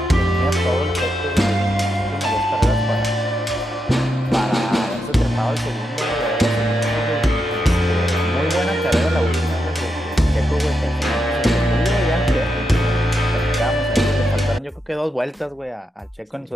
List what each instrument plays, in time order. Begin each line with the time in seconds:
0.09 fingered electric bass F2, tonewheel organ D4 F4 C5, lead electric guitar G4, kick, ride
0.52 ride
0.56 lead electric guitar A4
0.95 lead electric guitar C5, ride
1.36 fingered electric bass G2, lead electric guitar F5, snare, ride
1.79 ride
2.21 ride
2.25 lead electric guitar A5
2.62 fingered electric bass A2, lead electric guitar D5, kick, ride
3.04 ride
3.47 ride
3.89 fingered electric bass C3, snare
4.32 snare
4.52 snare
4.73 snare
5.14 fingered electric bass A#2, tonewheel organ D4 C5 A5, kick, ride
5.56 ride
5.98 lead electric guitar A#4, ride
6.02 lead electric guitar D5
6.40 fingered electric bass A2, snare, ride
6.44 lead electric guitar A#4 D5
6.82 lead electric guitar A#4 D5, ride
7.23 lead electric guitar A4, kick, ride
7.28 lead electric guitar C5
7.66 fingered electric bass F2, lead electric guitar A4 C5, kick, ride
8.08 ride
8.13 lead electric guitar A4 C5
8.50 ride
8.56 lead electric guitar A#4
8.92 fingered electric bass E2, snare, ride
9.34 ride
9.75 ride
10.17 fingered electric bass D2, tonewheel organ C4 D4 A5, kick, ride
10.60 ride
11.02 lead electric guitar A#4 D5, snare, ride
11.44 fingered electric bass A#1, lead electric guitar A#4 D5, snare, ride
11.85 ride
11.90 lead electric guitar A#4 D5
12.28 kick, ride
12.32 lead electric guitar A4 C5
12.69 fingered electric bass A1, kick, ride
12.74 lead electric guitar A4 C5
13.12 ride
13.17 lead electric guitar A4 C5
13.54 ride
13.58 lead electric guitar D5
13.95 fingered electric bass G1, snare, ride
14.38 ride